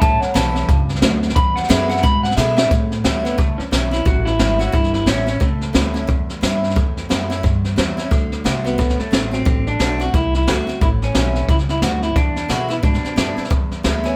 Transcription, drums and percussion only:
0.01 kick loud
0.01 snare soft
0.22 snare soft
0.35 snare loud
0.35 hi-hat pedal medium
0.55 snare soft
0.69 kick loud
0.69 snare soft
0.89 snare soft
0.95 snare soft
1.02 snare loud
1.02 hi-hat pedal loud
1.23 snare soft
1.29 snare soft
1.36 kick loud
1.36 snare soft
1.56 snare soft
1.63 snare soft
1.70 snare loud
1.70 hi-hat pedal medium
1.90 snare soft
1.97 snare soft
2.04 kick loud
2.04 snare soft
2.24 snare soft
2.31 snare soft
2.37 snare medium
2.37 hi-hat pedal loud
2.58 snare loud
2.71 kick loud
2.71 snare soft
2.91 snare soft
3.04 snare loud
3.04 hi-hat pedal medium
3.25 snare soft
3.39 kick loud
3.39 snare soft
3.60 snare soft
3.72 snare loud
3.72 hi-hat pedal medium
3.92 snare soft
4.06 kick loud
4.06 snare soft
4.26 snare soft
4.39 snare loud
4.39 hi-hat pedal medium
4.60 snare soft
4.73 kick loud
4.73 snare soft
4.84 snare soft
4.94 snare soft
5.07 snare loud
5.07 hi-hat pedal medium
5.27 snare soft
5.41 kick loud
5.41 snare soft
5.61 snare soft
5.74 snare loud
5.74 hi-hat pedal medium
5.95 snare soft
6.09 kick loud
6.09 snare soft
6.29 snare soft
6.43 snare loud
6.43 hi-hat pedal loud
6.64 snare soft
6.70 snare soft
6.76 kick loud
6.76 snare soft
6.97 snare soft
7.10 snare medium
7.10 hi-hat pedal medium
7.31 snare soft
7.44 kick loud
7.44 snare soft
7.64 snare soft
7.78 snare loud
7.78 hi-hat pedal medium
7.98 snare soft
8.11 kick loud
8.11 snare soft
8.32 snare soft
8.45 snare loud
8.45 hi-hat pedal medium
8.66 snare soft
8.79 kick loud
8.79 snare soft
8.89 snare soft
8.99 snare soft
9.13 snare loud
9.13 hi-hat pedal medium
9.33 snare soft
9.46 kick loud
9.46 snare soft
9.67 snare soft
9.80 snare loud
9.80 hi-hat pedal medium
10.00 snare soft
10.14 kick loud
10.14 snare soft
10.34 snare soft
10.48 snare loud
10.48 hi-hat pedal medium
10.68 snare soft
10.81 kick loud
10.81 snare soft
11.02 snare soft
11.15 snare loud
11.15 hi-hat pedal medium
11.35 snare soft
11.49 kick loud
11.49 snare soft
11.59 snare soft
11.69 snare soft
11.82 snare loud
11.82 hi-hat pedal medium
12.02 snare soft
12.15 kick loud
12.15 snare soft
12.36 snare soft
12.49 snare loud
12.49 hi-hat pedal medium
12.70 snare soft
12.83 kick loud
12.83 snare soft
12.94 snare soft
13.04 snare soft
13.17 snare loud
13.17 hi-hat pedal medium
13.38 snare soft
13.44 snare soft
13.51 kick loud
13.51 snare soft
13.71 snare soft
13.84 snare loud
13.84 hi-hat pedal medium
14.05 snare soft

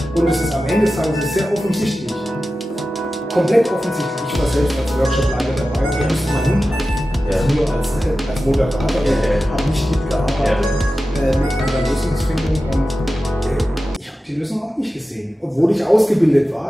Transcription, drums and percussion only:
0.17 closed hi-hat medium
0.34 closed hi-hat loud
0.43 high conga medium
0.51 closed hi-hat medium
0.69 closed hi-hat loud
0.86 closed hi-hat medium
0.95 high conga medium
1.04 closed hi-hat medium
1.21 closed hi-hat medium
1.39 closed hi-hat medium
1.39 high conga medium
1.56 closed hi-hat medium
1.74 closed hi-hat medium
1.82 high conga loud
1.91 closed hi-hat medium
2.09 closed hi-hat loud
2.26 closed hi-hat medium
2.35 high conga medium
2.43 closed hi-hat medium
2.61 closed hi-hat medium
2.70 high bongo medium
2.78 closed hi-hat medium
2.78 high conga loud
2.96 closed hi-hat medium
3.04 high bongo medium
3.13 closed hi-hat medium
3.22 high conga medium
3.30 closed hi-hat medium
3.40 high bongo medium
3.48 closed hi-hat medium
3.57 high bongo medium
3.65 closed hi-hat medium
3.75 high conga medium
3.83 closed hi-hat medium
4.00 closed hi-hat medium
4.18 closed hi-hat loud
4.18 high conga medium
4.35 kick loud
4.35 closed hi-hat medium
4.35 crash loud
4.53 closed hi-hat loud
4.62 high conga medium
4.70 snare loud
4.70 closed hi-hat medium
4.79 cross-stick soft
4.88 closed hi-hat loud
5.05 closed hi-hat medium
5.13 high conga medium
5.22 kick loud
5.22 closed hi-hat loud
5.40 snare loud
5.40 closed hi-hat medium
5.48 high bongo medium
5.57 cross-stick medium
5.57 closed hi-hat loud
5.57 high conga medium
5.75 kick loud
5.75 closed hi-hat medium
5.84 high bongo medium
5.92 closed hi-hat medium
6.01 cross-stick medium
6.01 high conga loud
6.10 snare loud
6.10 closed hi-hat medium
6.19 cross-stick soft
6.19 high bongo medium
6.27 open hi-hat medium
6.36 high bongo medium
6.45 closed hi-hat medium
6.53 high conga medium
6.62 kick medium
6.62 closed hi-hat medium
6.80 snare loud
6.80 closed hi-hat medium
6.88 kick loud
6.97 closed hi-hat loud
6.97 high conga medium
7.14 kick loud
7.14 closed hi-hat medium
7.32 closed hi-hat medium
7.41 high conga medium
7.49 snare loud
7.49 closed hi-hat medium
7.58 cross-stick soft
7.67 closed hi-hat medium
7.84 closed hi-hat medium
7.93 high conga medium
8.02 kick loud
8.02 closed hi-hat medium
8.19 snare loud
8.19 closed hi-hat medium
8.28 high bongo medium
8.36 cross-stick medium
8.36 closed hi-hat loud
8.36 high conga loud
8.54 kick loud
8.54 closed hi-hat medium
8.63 high bongo medium
8.71 closed hi-hat medium
8.80 cross-stick medium
8.80 high conga medium
8.89 snare loud
8.89 closed hi-hat medium
8.97 cross-stick soft
8.97 high bongo medium
9.06 open hi-hat medium
9.16 high bongo medium
9.24 closed hi-hat medium
9.33 high conga medium
9.41 kick medium
9.41 closed hi-hat medium
9.58 snare loud
9.58 closed hi-hat medium
9.67 kick loud
9.76 closed hi-hat medium
9.76 high conga medium
9.93 kick loud
9.93 closed hi-hat medium
10.11 closed hi-hat medium
10.19 high conga medium
10.28 snare loud
10.28 closed hi-hat medium
10.37 cross-stick soft
10.46 closed hi-hat medium
10.63 closed hi-hat medium
10.72 high conga medium
10.80 kick loud
10.80 closed hi-hat medium
10.98 snare loud
10.98 closed hi-hat medium
11.07 high bongo medium
11.15 cross-stick medium
11.15 closed hi-hat medium
11.15 high conga medium
11.33 kick loud
11.33 closed hi-hat medium
11.41 high bongo medium
11.50 closed hi-hat loud
11.59 cross-stick medium
11.59 high conga loud
11.68 snare loud
11.68 closed hi-hat medium
11.77 cross-stick soft
11.77 high bongo medium
11.85 open hi-hat medium
11.94 high bongo medium
12.03 closed hi-hat medium
12.11 high conga medium
12.20 kick medium
12.20 closed hi-hat medium
12.38 snare loud
12.38 closed hi-hat medium
12.47 kick loud
12.55 closed hi-hat medium
12.55 high conga medium
12.72 kick loud
12.72 closed hi-hat medium
12.90 closed hi-hat loud
12.99 high conga medium
13.08 snare loud
13.08 closed hi-hat medium
13.17 cross-stick soft
13.25 closed hi-hat loud
13.42 closed hi-hat medium
13.51 high conga medium
13.60 kick loud
13.60 closed hi-hat loud
13.77 snare loud
13.77 closed hi-hat medium
13.87 high bongo soft

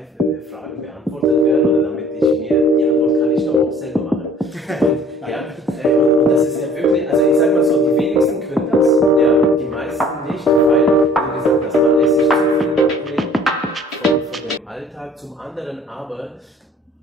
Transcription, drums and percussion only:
0.20 kick loud
0.20 closed hi-hat medium
0.66 closed hi-hat medium
0.78 closed hi-hat medium
1.07 kick medium
1.24 closed hi-hat medium
1.36 closed hi-hat medium
1.64 kick loud
1.94 closed hi-hat medium
2.39 closed hi-hat medium
2.51 closed hi-hat medium
2.96 closed hi-hat medium
3.08 closed hi-hat medium
3.38 kick medium
3.54 closed hi-hat medium
3.67 closed hi-hat medium
3.95 kick loud
4.12 kick loud
4.24 closed hi-hat medium
4.41 kick medium
4.70 closed hi-hat medium
4.82 kick loud
4.82 closed hi-hat medium
5.27 closed hi-hat medium
5.40 closed hi-hat medium
5.68 kick medium
5.85 closed hi-hat medium
5.97 closed hi-hat medium
6.26 kick loud
6.55 closed hi-hat medium
7.00 closed hi-hat medium
7.12 closed hi-hat medium
7.57 closed hi-hat medium
7.70 closed hi-hat medium
7.87 closed hi-hat medium
7.99 kick medium
8.15 closed hi-hat medium
8.28 closed hi-hat medium
8.57 kick loud
8.73 kick loud
8.85 closed hi-hat medium
9.02 kick medium
9.31 closed hi-hat soft
9.43 kick loud
9.43 closed hi-hat medium
9.43 shekere medium
9.72 shekere medium
9.88 closed hi-hat medium
9.88 shekere soft
10.01 clap loud
10.01 closed hi-hat medium
10.01 shekere medium
10.30 kick medium
10.30 shekere medium
10.46 closed hi-hat medium
10.46 shekere soft
10.59 closed hi-hat medium
10.59 shekere medium
10.75 shekere soft
10.87 kick loud
10.87 shekere medium
11.04 shekere soft
11.16 clap loud
11.16 closed hi-hat medium
11.16 shekere medium
11.45 shekere loud
11.61 closed hi-hat medium
11.61 shekere soft
11.74 closed hi-hat medium
11.74 shekere soft
12.02 shekere medium
12.19 closed hi-hat medium
12.19 shekere soft
12.31 clap loud
12.31 closed hi-hat medium
12.31 shekere medium
12.60 kick medium
12.60 shekere medium
12.77 closed hi-hat medium
12.77 shekere soft
12.89 closed hi-hat medium
12.89 shekere soft
13.06 shekere soft
13.18 kick loud
13.18 shekere medium
13.34 kick loud
13.34 shekere soft
13.47 clap loud
13.47 closed hi-hat medium
13.47 shekere soft
13.64 kick medium
13.76 shekere medium
13.92 closed hi-hat medium
13.92 shekere soft
14.04 kick loud
14.04 closed hi-hat medium
14.04 shekere soft
14.34 shekere medium
14.49 closed hi-hat medium
14.49 shekere soft

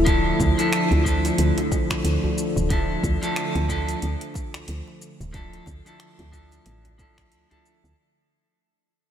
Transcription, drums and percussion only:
0.07 kick loud
0.07 closed hi-hat medium
0.07 shaker soft
0.40 kick loud
0.40 djembe slap medium
0.40 shaker medium
0.59 closed hi-hat soft
0.59 djembe tone soft
0.59 shaker soft
0.73 finger snap medium
0.73 closed hi-hat medium
0.73 shaker soft
0.92 closed hi-hat soft
0.92 djembe bass medium
1.06 kick medium
1.06 shaker medium
1.25 closed hi-hat soft
1.25 djembe slap medium
1.25 shaker soft
1.38 closed hi-hat medium
1.38 shaker soft
1.58 closed hi-hat soft
1.58 djembe tone medium
1.71 kick loud
1.71 djembe tone medium
1.71 shaker medium
1.90 finger snap medium
1.90 kick medium
1.90 djembe slap medium
1.90 shaker soft
2.05 closed hi-hat medium
2.05 shaker soft
2.24 djembe bass medium
2.38 shaker medium
2.56 djembe tone medium
2.56 shaker soft
2.70 kick loud
2.70 closed hi-hat medium
2.70 shaker soft
3.04 kick loud
3.04 shaker medium
3.22 closed hi-hat soft
3.22 djembe tone soft
3.22 shaker soft
3.36 finger snap medium
3.36 closed hi-hat medium
3.36 shaker soft
3.55 closed hi-hat soft
3.70 kick medium
3.70 shaker medium
3.89 closed hi-hat soft
3.89 shaker soft
4.02 closed hi-hat medium
4.02 shaker soft
4.21 closed hi-hat soft
4.34 kick loud
4.34 djembe slap soft
4.34 shaker medium
4.54 finger snap medium
4.54 djembe tone medium
4.54 shaker soft
4.68 closed hi-hat medium
4.68 shaker soft
4.88 djembe slap soft
5.02 shaker medium
5.20 djembe slap soft
5.20 shaker soft
5.34 kick loud
5.34 closed hi-hat medium
5.34 shaker soft
5.53 closed hi-hat soft
5.66 kick medium
5.66 djembe slap medium
5.66 shaker medium
5.86 closed hi-hat soft
5.86 djembe tone soft
5.86 shaker soft
6.00 finger snap medium
6.00 closed hi-hat medium
6.00 shaker soft
6.19 closed hi-hat soft
6.19 djembe bass medium
6.33 kick medium
6.33 djembe slap soft
6.33 shaker medium
6.51 closed hi-hat soft
6.51 djembe slap medium
6.51 shaker soft
6.66 closed hi-hat medium
6.66 shaker soft
6.85 closed hi-hat soft
6.85 djembe tone medium
6.99 kick loud
6.99 djembe tone medium
6.99 shaker medium
7.18 finger snap medium
7.18 kick medium
7.18 closed hi-hat soft
7.18 djembe slap medium
7.18 shaker soft
7.32 closed hi-hat medium
7.32 shaker soft
7.51 closed hi-hat soft
7.51 djembe bass medium
7.66 shaker medium
7.85 djembe tone medium
7.85 shaker soft

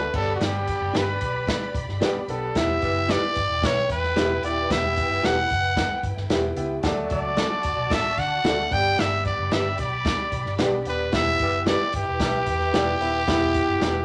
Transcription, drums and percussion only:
0.14 kick loud
0.14 crash medium
0.41 snare loud
0.41 closed hi-hat medium
0.68 kick medium
0.68 closed hi-hat medium
0.95 snare loud
0.95 closed hi-hat medium
1.21 kick medium
1.21 closed hi-hat medium
1.47 kick loud
1.47 snare loud
1.47 closed hi-hat loud
1.75 kick loud
1.75 closed hi-hat medium
1.89 snare soft
2.02 snare loud
2.02 closed hi-hat medium
2.29 closed hi-hat medium
2.55 kick medium
2.55 snare loud
2.55 closed hi-hat medium
2.82 kick medium
2.82 closed hi-hat medium
3.09 snare loud
3.09 closed hi-hat medium
3.35 kick medium
3.35 closed hi-hat medium
3.62 kick loud
3.62 snare loud
3.62 closed hi-hat loud
3.89 kick medium
3.89 closed hi-hat medium
4.04 snare soft
4.16 snare loud
4.16 closed hi-hat medium
4.43 closed hi-hat medium
4.70 kick loud
4.70 snare loud
4.70 closed hi-hat loud
4.97 kick medium
4.97 closed hi-hat medium
5.24 snare loud
5.24 closed hi-hat medium
5.50 kick medium
5.50 closed hi-hat medium
5.76 kick loud
5.76 snare loud
5.76 closed hi-hat medium
6.03 kick medium
6.03 closed hi-hat medium
6.17 snare soft
6.30 snare loud
6.30 closed hi-hat medium
6.57 closed hi-hat medium
6.83 kick loud
6.83 snare loud
6.83 closed hi-hat medium
7.10 kick medium
7.10 closed hi-hat medium
7.37 snare loud
7.37 closed hi-hat medium
7.63 kick medium
7.63 closed hi-hat medium
7.90 kick loud
7.90 snare loud
7.90 closed hi-hat loud
8.17 kick medium
8.17 closed hi-hat medium
8.44 snare loud
8.44 closed hi-hat medium
8.71 kick loud
8.71 closed hi-hat medium
8.98 snare loud
8.98 closed hi-hat medium
9.25 kick medium
9.25 closed hi-hat medium
9.51 snare loud
9.51 closed hi-hat medium
9.78 kick medium
9.78 closed hi-hat medium
10.05 kick loud
10.05 snare loud
10.05 closed hi-hat loud
10.32 kick medium
10.32 closed hi-hat medium
10.46 snare soft
10.58 snare loud
10.58 closed hi-hat medium
10.85 closed hi-hat medium
11.12 kick loud
11.12 snare loud
11.12 closed hi-hat medium
11.39 kick loud
11.39 closed hi-hat medium
11.66 snare loud
11.66 closed hi-hat medium
11.93 kick medium
11.93 closed hi-hat loud
12.20 kick loud
12.20 snare loud
12.20 closed hi-hat loud
12.46 kick medium
12.46 closed hi-hat medium
12.61 snare soft
12.74 snare loud
12.74 closed hi-hat medium
13.01 closed hi-hat medium
13.28 kick loud
13.28 snare loud
13.28 closed hi-hat medium
13.54 kick medium
13.54 closed hi-hat medium
13.81 snare loud
13.81 closed hi-hat medium

